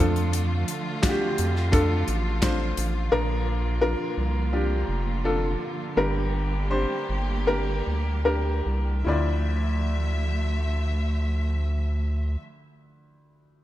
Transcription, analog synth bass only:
0.00 F2
1.39 F2
2.08 A1
2.78 A1
3.12 A#1
4.18 C2
4.88 F1
5.97 G1
7.09 G1
7.87 D2
8.66 C2
9.06 D2

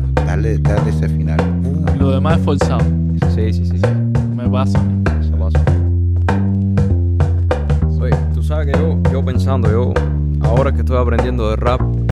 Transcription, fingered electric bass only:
Already playing: C2
0.16 D2
0.78 D#2
1.39 F2
2.00 F#2
2.61 E2
3.22 F2
3.84 A#2
4.45 G2
5.07 D#2
5.67 F2
6.29 G2
6.90 F2
7.52 D2
7.82 D#2
8.74 F2
9.35 F#2
9.96 D2
10.57 D#2
11.19 C2
11.80 A#1

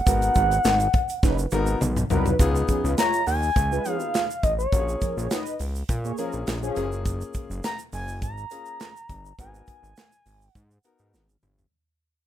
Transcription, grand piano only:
0.06 B3 D#4 F#4 A#4
1.52 B3 D#4 F#4 A#4
2.10 B3 D#4 F#4 A#4
2.40 B3 D#4 F4 G#4
3.85 B3 D#4 F4 G#4
4.72 A#3 C#4 F4 F#4
4.80 G#4
6.18 A#3 C#4 F4 G#4
6.76 A#3 C#4 F4 G#4
8.51 A#3 C#4 F4 G#4
9.39 B3 D#4 F#4 A#4
10.84 B3 D#4 F#4 A#4

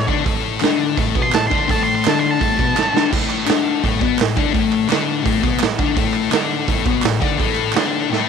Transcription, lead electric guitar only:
1.22 C6
1.34 A5
1.47 C6
1.58 C6
1.71 A5
1.83 C6
1.95 C6
2.09 A5
2.19 C6
2.31 A5

